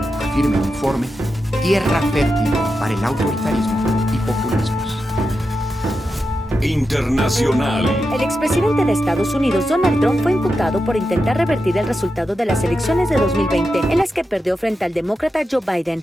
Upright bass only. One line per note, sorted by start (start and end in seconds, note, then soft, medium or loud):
0.00 0.62 A1 medium
1.19 1.74 A1 medium
1.86 2.13 A1 loud
2.18 3.28 A1 medium
3.84 4.39 A1 medium
4.51 4.79 A1 medium
4.86 5.95 A1 medium
6.51 7.06 A1 medium
7.17 8.27 A1 medium
8.50 9.60 A1 medium
9.83 10.93 A1 medium
11.16 12.25 A1 medium
12.49 13.59 A1 medium
13.83 14.02 A1 medium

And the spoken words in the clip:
afirma el informe, tierra fértil para el autoritarismo y populismos. Internacional. El expresidente de Estados Unidos, Donald Trump, fue imputado por intentar revertir el resultado de las elecciones de 2020, en las que perdió frente al demócrata Joe Biden.